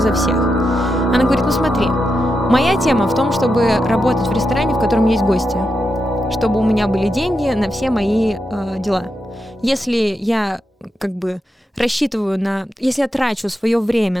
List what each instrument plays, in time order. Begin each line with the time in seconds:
Already playing: synth drone B1 F#2, ambient pad B3 E4 A4 D5, synth texture B4
3.08 ambient pad B4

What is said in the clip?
за всех? Она говорит, ну смотри, моя тема в том, чтобы работать в ресторане, в котором есть гости, чтобы у меня были деньги на все мои э, дела. Если я как бы рассчитываю на... Если я трачу свое время